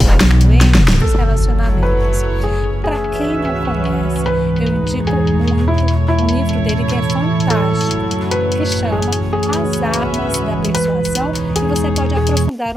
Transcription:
0.00 0.19 E1 loud
0.00 0.98 E3 medium
0.00 0.98 B3 medium
0.00 0.98 G#4 medium
0.00 kick medium
0.00 open hi-hat loud
0.20 1.00 B1 loud
0.20 snare loud
0.20 closed hi-hat medium
0.31 finger snap medium
0.41 closed hi-hat medium
0.61 snare medium
0.61 closed hi-hat medium
0.75 snare medium
0.88 snare loud
0.88 closed hi-hat medium
1.02 2.64 F#3 medium
1.02 1.75 A4 medium
1.02 impact medium
1.30 3.29 E4 medium
1.30 closed hi-hat soft
1.42 2.64 A4 medium
1.42 closed hi-hat medium
1.52 3.29 C#5 medium
1.63 closed hi-hat medium
1.83 2.35 B4 medium
1.83 closed hi-hat medium
2.03 closed hi-hat soft
2.23 closed hi-hat medium
2.44 2.68 G#4 medium
2.54 closed hi-hat soft
2.64 4.91 C#4 medium
2.64 closed hi-hat medium
2.71 4.91 B4 medium
2.76 4.91 F#4 medium
2.83 4.18 G#4 medium
2.83 4.26 E5 medium
2.94 closed hi-hat soft
3.04 closed hi-hat medium
3.25 closed hi-hat medium
3.45 closed hi-hat medium
3.65 closed hi-hat soft
3.85 closed hi-hat medium
4.16 closed hi-hat soft
4.26 5.88 E3 medium
4.26 4.99 B4 medium
4.26 closed hi-hat medium
4.31 5.88 D#4 medium
4.56 closed hi-hat soft
4.66 closed hi-hat medium
4.87 closed hi-hat soft
4.92 5.88 G#4 medium
4.99 9.77 C#5 medium
5.07 5.60 G#4 medium
5.07 closed hi-hat medium
5.27 closed hi-hat soft
5.48 closed hi-hat medium
5.68 5.92 E4 medium
5.78 closed hi-hat soft
5.88 9.76 E4 medium
5.88 closed hi-hat medium
5.99 9.12 A4 medium
6.08 7.42 E4 medium
6.19 closed hi-hat soft
6.29 closed hi-hat medium
6.49 closed hi-hat soft
6.69 closed hi-hat medium
6.89 closed hi-hat soft
7.10 closed hi-hat medium
7.40 closed hi-hat soft
7.50 9.12 F#3 medium
7.50 8.23 A4 medium
7.50 closed hi-hat medium
7.81 closed hi-hat soft
7.91 closed hi-hat medium
8.11 closed hi-hat soft
8.31 8.84 B4 medium
8.31 closed hi-hat medium
8.52 closed hi-hat soft
8.72 closed hi-hat medium
8.92 9.16 G#4 medium
9.02 closed hi-hat soft
9.12 11.39 C#4 medium
9.12 11.37 F#4 medium
9.12 closed hi-hat medium
9.33 10.66 G#4 medium
9.39 11.39 B4 medium
9.39 closed hi-hat soft
9.53 closed hi-hat medium
9.73 closed hi-hat soft
9.85 10.75 E5 medium
9.94 closed hi-hat medium
10.14 closed hi-hat soft
10.34 closed hi-hat medium
10.65 closed hi-hat soft
10.74 12.37 E3 medium
10.74 11.48 B4 medium
10.74 closed hi-hat medium
10.93 12.37 D#4 medium
11.05 closed hi-hat soft
11.15 12.49 C#5 medium
11.15 closed hi-hat medium
11.30 12.37 G#4 medium
11.35 closed hi-hat soft
11.56 12.08 G#4 medium
11.56 closed hi-hat medium
11.76 closed hi-hat soft
11.96 closed hi-hat medium
12.16 12.41 G#4 medium
12.27 closed hi-hat soft
12.37 12.49 E4 medium
12.37 closed hi-hat medium

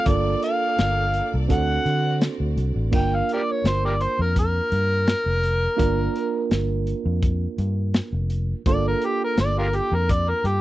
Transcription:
0.00 2.89 D5 medium
0.06 0.34 G1 medium
0.06 1.48 A#3 medium
0.06 1.47 A#3 medium
0.06 1.47 D4 medium
0.06 1.48 F4 medium
0.06 1.49 A4 medium
0.06 1.48 A4 medium
0.06 0.43 D5 medium
0.06 kick loud
0.06 closed hi-hat medium
0.43 1.35 F5 medium
0.43 closed hi-hat medium
0.78 1.20 G1 medium
0.78 snare medium
0.78 closed hi-hat medium
1.14 closed hi-hat medium
1.34 1.46 C2 medium
1.48 1.77 D2 medium
1.48 2.90 C4 medium
1.48 2.90 D4 medium
1.48 2.90 F#4 medium
1.48 2.92 F#4 medium
1.48 2.91 A4 medium
1.48 2.92 C5 medium
1.48 2.19 F#5 medium
1.48 kick medium
1.48 closed hi-hat medium
1.86 2.27 D3 medium
1.86 closed hi-hat medium
2.21 snare loud
2.21 closed hi-hat medium
2.40 2.56 D2 medium
2.57 2.74 C2 medium
2.57 closed hi-hat medium
2.76 2.91 A1 medium
2.91 3.20 G1 medium
2.91 5.75 A#3 medium
2.91 5.75 D4 medium
2.91 5.75 F4 medium
2.91 5.76 A#4 medium
2.91 kick loud
2.91 crash medium
2.96 3.17 G5 medium
3.15 3.30 F5 medium
3.29 closed hi-hat medium
3.33 3.42 G4 medium
3.33 3.41 A#4 medium
3.33 3.53 D5 medium
3.51 3.70 C#5 medium
3.64 4.06 G1 medium
3.64 snare medium
3.64 closed hi-hat medium
3.69 3.84 C5 medium
3.85 3.94 G4 medium
3.85 3.93 A#4 medium
3.85 4.04 D5 medium
4.01 4.19 C5 medium
4.01 closed hi-hat medium
4.19 4.59 F2 medium
4.19 4.36 A#4 medium
4.36 6.49 A#4 loud
4.36 kick medium
4.36 closed hi-hat medium
4.72 5.13 G2 medium
4.72 closed hi-hat medium
5.07 snare loud
5.07 closed hi-hat medium
5.26 5.66 F1 medium
5.43 closed hi-hat medium
5.77 6.07 G1 medium
5.77 8.61 A#3 medium
5.77 8.61 D4 medium
5.77 8.61 F4 medium
5.77 8.62 A#4 medium
5.77 kick loud
5.77 closed hi-hat medium
6.16 closed hi-hat medium
6.51 6.92 G1 medium
6.51 snare medium
6.51 closed hi-hat medium
6.87 closed hi-hat medium
7.06 7.46 F2 medium
7.22 kick medium
7.22 closed hi-hat medium
7.58 8.00 G2 loud
7.58 closed hi-hat medium
7.94 snare loud
7.94 closed hi-hat medium
8.13 8.53 F1 medium
8.30 closed hi-hat medium
8.66 8.93 G1 loud
8.66 10.60 A#3 medium
8.66 10.60 D4 medium
8.66 10.60 F4 medium
8.66 10.60 A4 medium
8.66 8.85 D5 medium
8.66 kick loud
8.66 closed hi-hat medium
8.88 9.07 A#4 medium
9.02 9.21 G4 medium
9.02 closed hi-hat medium
9.24 9.38 A#4 medium
9.37 9.79 G1 medium
9.37 9.57 D5 medium
9.37 snare medium
9.37 closed hi-hat medium
9.59 9.67 F4 medium
9.59 9.67 G4 medium
9.59 9.77 A#4 medium
9.73 9.97 G4 medium
9.73 closed hi-hat medium
9.92 10.32 F2 medium
9.92 10.13 A#4 medium
10.09 10.30 D5 medium
10.09 kick medium
10.09 closed hi-hat medium
10.29 10.48 A#4 medium
10.44 10.60 G2 medium
10.44 10.60 G4 medium
10.44 closed hi-hat medium

